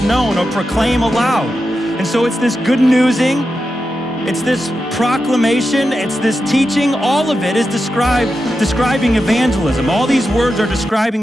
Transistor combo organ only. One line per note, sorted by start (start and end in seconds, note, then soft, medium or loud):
0.00 0.15 D4 medium
0.00 0.15 G4 medium
0.00 0.17 B4 medium
0.31 0.57 D4 medium
0.31 0.58 G4 medium
0.31 0.58 B4 loud
0.70 0.97 E4 medium
0.70 0.97 G#4 medium
0.70 0.98 B4 loud
1.12 1.38 E4 medium
1.12 1.38 G#4 medium
1.12 1.39 B4 loud
8.07 8.32 E4 loud
8.07 8.32 A4 loud
8.07 8.33 C#5 loud
8.48 8.59 E4 medium
8.48 8.60 A4 medium
8.48 8.61 C#5 loud
8.68 8.80 E4 medium
8.68 8.81 A4 medium
8.68 8.81 C#5 medium
8.89 9.14 E4 medium
8.89 9.14 A4 medium
8.89 9.15 C#5 medium
9.29 9.54 E4 medium
9.29 9.54 A4 medium
9.29 9.55 C#5 loud
9.69 9.94 E4 loud
9.69 9.95 G#4 loud
9.69 9.96 B4 loud
10.07 10.21 E4 medium
10.07 10.21 G#4 medium
10.07 10.22 B4 medium
10.27 10.41 E4 medium
10.27 10.42 G#4 medium
10.27 10.42 B4 medium
10.49 10.75 E4 loud
10.49 10.76 G#4 medium
10.49 10.76 B4 loud